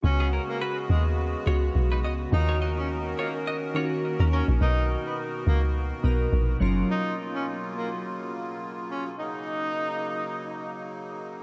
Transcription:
0.02 0.39 C#2 loud
0.02 1.01 C#3 medium
0.02 2.30 C#3 medium
0.02 1.01 G#3 medium
0.02 2.30 G#3 medium
0.02 2.30 B3 medium
0.02 1.02 B3 medium
0.02 0.29 C#4 loud
0.02 2.30 F#4 medium
0.02 1.02 F#4 medium
0.20 0.27 B3 medium
0.20 0.27 G#4 medium
0.33 0.42 C#4 medium
0.33 0.41 A#4 medium
0.49 0.59 A#3 medium
0.62 0.77 F#4 medium
0.62 0.77 B4 loud
0.89 1.35 D#2 medium
0.89 1.03 G#3 medium
1.45 1.70 C#2 medium
1.45 2.20 C#3 medium
1.45 2.20 G#3 medium
1.45 2.21 B3 medium
1.45 1.56 F4 medium
1.45 2.21 F#4 loud
1.45 1.56 C#5 medium
1.75 2.05 B1 loud
1.92 1.99 D#4 medium
1.92 1.98 B4 medium
2.04 2.27 C#2 medium
2.04 2.13 F#4 medium
2.04 2.13 D#5 medium
2.31 3.14 D#2 loud
2.31 3.29 D#3 medium
2.31 6.57 D#3 medium
2.31 3.30 A#3 medium
2.31 4.59 C#4 medium
2.31 3.30 C#4 medium
2.31 2.57 D#4 loud
2.31 2.40 F4 medium
2.31 6.57 F#4 medium
2.31 6.57 A#4 medium
2.40 3.34 F#4 medium
2.49 2.56 F4 medium
2.49 2.55 C#5 medium
2.62 2.71 F#4 medium
2.62 2.70 D#5 medium
2.78 2.88 C#4 medium
3.19 3.32 A#3 medium
3.19 3.28 F4 medium
3.19 3.27 C#5 medium
3.47 3.56 F#4 medium
3.47 3.56 D#5 medium
3.74 4.48 D#3 loud
3.74 4.49 A#3 medium
3.74 4.49 C#4 medium
3.74 3.85 F4 medium
3.74 4.50 F#4 loud
3.74 3.84 C#5 medium
4.19 4.42 D#2 medium
4.19 4.28 C#4 medium
4.19 4.27 A#4 medium
4.33 4.46 C#4 medium
4.33 4.42 C#4 medium
4.33 4.41 A#4 medium
4.48 4.58 A#1 medium
4.60 4.96 B1 loud
4.60 5.58 B2 medium
4.60 5.59 B3 medium
4.60 6.59 B3 medium
4.60 5.59 D#4 medium
4.60 4.86 D#4 loud
4.60 5.59 A#4 medium
5.06 5.17 B3 medium
5.47 5.92 C#2 loud
5.47 5.61 A#3 medium
6.03 6.27 B1 medium
6.03 6.60 B2 medium
6.03 6.61 B3 medium
6.03 6.61 D#4 medium
6.03 6.61 A#4 loud
6.32 6.55 A#1 loud
6.60 6.84 F#1 loud
6.60 9.15 C#3 medium
6.60 6.85 F#3 loud
6.60 9.15 F#3 medium
6.60 9.15 A#3 medium
6.60 6.85 C#4 medium
6.60 9.15 F4 medium
6.60 6.86 F4 medium
6.60 6.86 A#4 loud
6.91 7.14 D#4 loud
7.35 7.45 C#4 medium
7.76 7.89 A#3 medium
8.91 9.04 C#4 medium
9.18 11.42 C#3 medium
9.18 11.42 F#3 medium
9.18 11.42 A#3 medium
9.18 11.42 D#4 medium
9.18 10.86 D#4 loud

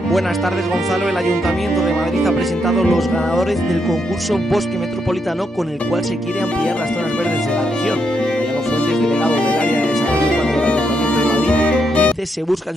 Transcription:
0.03 0.71 G2 medium
0.03 0.12 A#3 medium
0.03 0.72 D4 medium
0.03 0.72 A#4 medium
0.27 0.50 D4 medium
0.50 0.74 F4 medium
0.73 1.39 A#3 soft
0.73 1.39 D4 soft
0.73 1.19 G4 medium
0.73 1.39 G4 soft
0.73 1.41 A#4 medium
0.73 1.45 A#4 medium
1.20 1.42 F4 medium
1.43 2.11 D#2 medium
1.43 1.51 D#4 medium
1.43 2.12 G4 medium
1.43 2.83 C5 medium
1.66 1.91 D4 medium
1.89 2.12 D#4 medium
2.13 2.79 A#3 soft
2.13 2.80 C4 soft
2.13 2.36 D4 medium
2.13 2.80 G4 soft
2.13 2.85 A4 medium
2.36 2.44 C4 medium
2.59 2.83 A#3 medium
2.83 3.54 E2 medium
2.83 2.92 G3 medium
2.83 3.53 A#3 soft
2.83 3.53 C4 soft
2.83 3.56 G4 medium
2.83 3.53 G4 soft
2.83 3.58 C5 medium
3.08 3.16 A3 medium
3.32 3.40 A#3 medium
3.56 4.29 F2 soft
3.56 4.27 A3 soft
3.56 3.81 C4 medium
3.56 4.27 D#4 soft
3.56 4.32 F4 medium
3.56 4.27 F4 soft
3.56 4.33 D#5 medium
3.82 3.90 A#3 medium
4.06 4.25 A3 medium
4.23 4.32 C4 soft
4.30 5.04 A#2 soft
4.30 5.06 A#3 medium
4.30 5.43 D4 soft
4.30 5.61 D5 soft
5.06 5.77 A#3 soft
5.06 5.77 D4 soft
5.06 5.77 F4 soft
5.80 7.20 A#2 medium
5.80 6.06 D4 medium
5.80 5.88 D5 medium
5.92 6.11 D4 soft
6.04 6.30 A#3 medium
6.04 6.23 F4 soft
6.04 6.12 A#4 medium
6.16 6.35 A#3 soft
6.27 6.51 D4 medium
6.27 6.47 D4 soft
6.27 6.53 D5 medium
6.40 6.59 A#3 soft
6.52 7.26 D4 medium
6.52 6.71 F4 soft
6.52 6.60 G4 medium
6.52 6.78 G5 medium
6.64 6.84 A#3 soft
6.75 6.88 A3 soft
6.75 7.02 F4 medium
6.75 7.02 F5 medium
6.89 7.07 A#3 soft
7.00 7.25 D4 medium
7.00 7.20 F4 soft
7.00 7.25 D5 medium
7.12 7.24 A#3 soft
7.24 8.62 A2 medium
7.24 7.47 F4 medium
7.24 7.98 F4 medium
7.24 7.47 F5 medium
7.37 7.56 D#4 soft
7.47 7.70 D#4 medium
7.47 7.68 F4 soft
7.47 7.71 D#5 medium
7.60 7.79 C4 soft
7.71 7.79 D4 medium
7.71 7.91 D#4 soft
7.71 7.97 D5 medium
7.83 8.02 C4 soft
7.94 8.64 C4 medium
7.94 8.14 F4 soft
7.94 8.19 A4 medium
7.94 8.67 C5 medium
8.08 8.26 C4 soft
8.19 8.31 A#3 soft
8.19 8.42 G4 medium
8.31 8.49 C4 soft
8.43 8.61 F4 soft
8.43 9.35 F4 medium
8.54 8.66 C4 medium
8.64 10.03 A#2 medium
8.64 8.90 D4 medium
8.64 8.92 D5 loud
8.77 8.96 D4 medium
8.88 9.14 A#3 medium
8.88 9.08 F4 medium
8.88 9.14 A#4 medium
9.00 9.20 A#3 medium
9.13 9.32 D4 medium
9.13 9.38 D4 medium
9.13 9.39 D5 medium
9.24 9.43 A#3 medium
9.36 10.06 D4 medium
9.36 9.55 F4 soft
9.36 9.59 G4 medium
9.36 9.62 G5 loud
9.48 9.67 A#3 medium
9.60 9.72 A3 soft
9.60 9.83 F4 medium
9.60 9.85 F5 medium
9.71 9.90 A#3 soft
9.83 10.08 D4 medium
9.83 10.02 F4 medium
9.83 10.09 D5 medium
9.95 10.07 A#3 medium
10.07 11.44 D2 medium
10.07 10.30 G4 medium
10.07 10.79 G4 medium
10.07 10.33 G5 loud
10.20 10.38 D4 medium
10.30 10.49 F4 medium
10.30 10.39 F4 medium
10.30 10.54 F5 medium
10.43 10.61 A#3 medium
10.53 10.73 D4 medium
10.53 10.61 D#4 medium
10.53 10.78 D#5 loud
10.66 10.84 A#3 medium
10.76 11.47 D4 medium
10.76 10.96 F4 medium
10.76 11.03 F4 medium
10.76 11.49 D5 loud
10.89 11.08 A#3 medium
11.01 11.12 A3 soft
11.01 11.24 A#4 medium
11.12 11.31 A#3 medium
11.25 11.43 F4 medium
11.25 11.33 A4 medium
11.36 11.48 A#3 medium
11.47 12.12 D#2 medium
11.47 11.74 D#4 medium
11.47 12.12 G4 medium
11.47 11.71 D#5 loud
11.60 11.78 G4 medium
11.71 11.94 C4 medium
11.71 11.79 C5 medium
11.71 11.90 C5 medium
11.83 12.01 C4 medium
11.94 12.03 D#4 medium
11.94 12.12 G4 medium
11.94 12.12 D#5 loud
12.05 12.12 C4 medium

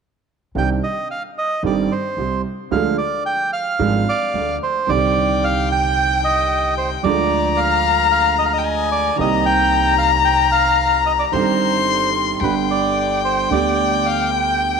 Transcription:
0.55 0.78 C2 medium
0.55 0.78 C3 medium
0.55 0.78 D#3 soft
0.55 0.78 C4 soft
0.55 0.79 D4 soft
0.55 0.79 G4 medium
0.55 0.70 G5 medium
0.84 1.08 D#5 medium
1.11 1.23 F5 medium
1.38 1.63 D#5 medium
1.63 1.86 G1 medium
1.63 1.86 G2 medium
1.63 1.86 D#3 medium
1.63 1.86 C4 soft
1.63 1.86 D4 soft
1.63 1.87 G4 medium
1.63 1.93 D5 medium
1.92 2.42 C5 medium
2.17 2.40 C2 soft
2.17 2.41 C2 soft
2.17 2.41 C3 soft
2.71 2.94 D2 medium
2.71 2.94 D3 medium
2.71 2.94 F3 medium
2.71 2.94 G#3 medium
2.71 2.94 D4 medium
2.71 2.94 G#4 medium
2.71 2.97 F5 medium
2.98 3.23 D5 medium
3.26 3.51 G5 medium
3.53 4.57 F5 medium
3.79 4.02 G#1 medium
3.79 4.03 G#1 medium
3.79 4.03 G#2 medium
3.79 4.02 F3 medium
3.79 4.02 G#3 medium
3.79 4.02 D4 soft
3.79 4.03 G#4 medium
4.09 4.59 D5 medium
4.34 4.57 D2 medium
4.34 4.57 D2 soft
4.34 4.57 D3 soft
4.63 4.90 C5 medium
4.87 6.94 C2 medium
4.87 6.94 C3 medium
4.87 6.94 D3 soft
4.87 6.93 D#3 medium
4.87 6.94 C4 soft
4.87 5.45 D5 medium
4.87 7.06 G5 medium
4.91 6.95 G4 medium
5.44 5.69 F5 medium
5.72 6.21 G5 medium
6.24 6.74 D#5 medium
6.78 6.90 C5 medium
7.03 9.08 D2 medium
7.03 9.09 D2 medium
7.03 9.08 D3 medium
7.03 9.07 F3 soft
7.03 9.08 G#3 soft
7.03 9.09 F4 soft
7.03 7.59 D5 medium
7.03 8.60 A#5 loud
7.07 9.10 G#4 medium
7.57 8.07 F5 medium
8.12 8.37 F5 medium
8.39 8.45 D#5 medium
8.45 8.52 F5 medium
8.53 8.90 D#5 medium
8.59 8.67 G5 medium
8.65 9.19 G#5 medium
8.92 9.17 D5 medium
9.16 11.22 C2 medium
9.16 11.22 C3 medium
9.16 11.21 D#3 soft
9.16 11.22 A#3 soft
9.16 11.22 C4 soft
9.16 11.34 A#5 loud
9.20 11.23 G4 medium
9.20 9.44 D#5 medium
9.46 9.95 G5 loud
9.98 10.11 F5 medium
10.25 10.50 G5 medium
10.52 11.02 F5 medium
11.06 11.12 D#5 medium
11.19 11.25 D5 medium
11.32 12.36 G1 medium
11.32 12.36 G2 medium
11.32 12.35 D#3 soft
11.32 12.36 G3 soft
11.32 12.36 C4 soft
11.32 12.37 G4 medium
11.32 12.10 C5 medium
11.32 12.42 C6 medium
12.41 13.45 G1 medium
12.41 13.45 G2 medium
12.41 13.45 D3 soft
12.41 13.45 G3 soft
12.41 13.46 B3 soft
12.41 12.55 B4 medium
12.41 14.80 G5 medium
12.45 13.47 G4 soft
12.71 13.21 D5 medium
13.25 13.49 C5 medium
13.50 14.80 D2 medium
13.50 14.80 D3 medium
13.50 14.80 G3 soft
13.50 14.80 B3 soft
13.50 14.80 G4 soft
13.50 14.07 D5 medium
14.06 14.30 F5 medium
14.33 14.80 G5 medium

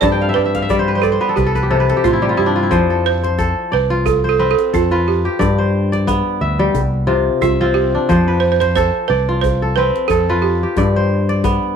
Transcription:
0.00 1.42 G2 medium
0.00 0.30 G2 medium
0.00 0.94 C4 medium
0.00 0.35 F4 medium
0.00 1.20 A4 medium
0.00 0.36 D5 loud
0.00 0.90 A5 medium
0.00 djembe tone medium
0.00 djembe bass medium
0.12 1.05 G5 medium
0.21 0.51 F5 medium
0.21 djembe slap soft
0.29 0.45 E5 medium
0.34 1.18 G2 medium
0.34 0.92 B4 medium
0.34 0.70 D5 medium
0.34 djembe slap soft
0.45 0.62 E5 medium
0.55 1.54 F5 medium
0.55 djembe slap soft
0.55 djembe tone soft
0.62 1.66 E5 medium
0.69 1.42 G3 medium
0.69 1.03 D5 medium
0.69 djembe bass medium
0.79 0.95 C5 medium
0.88 1.18 B4 medium
0.95 1.03 B4 medium
0.95 1.12 C5 medium
1.02 1.37 A4 medium
1.02 2.14 D5 medium
1.02 djembe slap soft
1.02 djembe tone medium
1.12 1.43 C5 medium
1.21 1.77 B3 medium
1.21 1.36 B4 medium
1.29 1.46 A4 medium
1.36 1.92 C2 medium
1.36 2.33 G4 medium
1.36 1.55 B4 medium
1.36 djembe slap soft
1.36 djembe bass medium
1.46 1.70 A4 medium
1.55 1.77 B4 medium
1.55 djembe slap soft
1.55 djembe tone medium
1.63 1.96 G4 medium
1.70 2.76 C3 medium
1.70 1.89 A4 medium
1.70 djembe slap soft
1.80 2.77 B4 medium
1.89 2.90 A4 medium
1.89 djembe slap soft
1.97 2.22 G4 medium
2.04 2.35 A2 medium
2.04 2.29 F4 medium
2.04 2.39 F4 medium
2.04 djembe slap soft
2.04 djembe tone medium
2.04 djembe bass medium
2.13 2.35 E4 medium
2.22 2.76 G3 medium
2.22 3.63 G4 medium
2.29 2.55 F4 medium
2.37 2.69 G2 medium
2.37 2.62 E4 medium
2.37 3.01 G4 medium
2.46 4.14 D4 medium
2.56 3.90 F4 medium
2.63 3.96 E4 medium
2.71 3.53 F2 medium
2.71 5.05 F3 medium
2.71 3.23 C5 medium
2.71 djembe slap soft
2.71 djembe tone medium
2.71 djembe bass medium
2.90 3.38 A4 medium
3.06 3.69 C5 medium
3.23 4.24 C5 medium
3.23 djembe slap soft
3.39 4.70 A4 medium
3.39 djembe tone medium
3.39 djembe bass medium
3.72 4.54 C2 medium
3.72 4.04 B4 medium
3.72 4.83 D5 medium
3.90 4.91 F4 medium
4.06 4.28 A4 medium
4.06 djembe tone medium
4.06 djembe bass medium
4.24 4.98 C5 medium
4.29 4.50 A4 medium
4.39 4.98 C4 medium
4.39 4.91 B4 medium
4.51 4.74 A4 medium
4.59 djembe slap medium
4.73 5.27 F2 medium
4.73 5.08 F4 medium
4.73 6.05 A4 medium
4.73 djembe tone medium
4.73 djembe bass medium
4.91 6.47 F4 medium
4.91 5.64 B4 medium
4.91 djembe slap soft
5.08 6.37 G4 medium
5.25 6.66 G4 medium
5.39 6.79 G2 medium
5.39 6.21 G2 medium
5.39 5.92 D5 medium
5.39 djembe slap soft
5.39 djembe tone medium
5.39 djembe bass medium
5.58 6.13 C5 medium
5.92 7.03 D5 medium
5.92 djembe slap soft
6.07 7.13 B3 medium
6.07 djembe tone medium
6.07 djembe bass medium
6.41 6.68 D2 medium
6.41 7.13 E5 medium
6.59 6.79 G3 medium
6.75 7.28 C2 loud
6.75 djembe tone medium
6.75 djembe bass medium
6.94 djembe slap soft
7.07 8.13 C3 medium
7.07 7.60 F4 medium
7.41 7.96 C2 medium
7.41 7.76 F4 medium
7.41 8.15 E5 medium
7.41 djembe tone medium
7.41 djembe bass medium
7.61 8.34 C4 medium
7.61 9.12 F4 medium
7.61 djembe slap soft
7.74 8.44 G4 medium
7.95 9.62 D4 medium
8.09 8.90 F2 loud
8.09 10.43 F3 medium
8.09 8.60 C5 medium
8.09 djembe slap soft
8.09 djembe tone medium
8.09 djembe bass medium
8.28 9.51 B4 medium
8.40 8.51 C5 loud
8.52 8.59 C5 medium
8.60 8.74 C5 medium
8.60 9.84 C5 medium
8.60 djembe slap soft
8.76 9.62 A4 medium
8.76 9.10 C5 loud
8.76 djembe tone medium
8.76 djembe bass medium
9.08 9.90 C2 medium
9.08 9.40 B4 medium
9.08 10.21 D5 medium
9.29 10.29 F4 medium
9.41 9.73 C5 medium
9.41 djembe tone medium
9.41 djembe bass medium
9.62 10.10 A4 medium
9.62 djembe slap soft
9.76 10.35 C4 medium
9.76 10.10 B4 medium
9.76 10.29 B4 medium
9.96 djembe slap soft
10.08 10.64 F2 medium
10.08 10.43 A4 medium
10.08 11.42 A4 medium
10.08 djembe tone medium
10.08 djembe bass medium
10.29 11.75 F4 medium
10.29 11.02 B4 medium
10.42 11.39 G4 medium
10.63 11.75 G4 medium
10.77 11.58 G2 loud
10.77 11.75 G2 medium
10.77 11.29 D5 medium
10.77 djembe tone medium
10.77 djembe bass medium
10.96 11.50 C5 medium
11.29 11.75 D5 medium
11.29 djembe slap soft
11.44 11.75 B3 medium
11.44 djembe tone medium
11.44 djembe bass medium
11.63 djembe slap soft

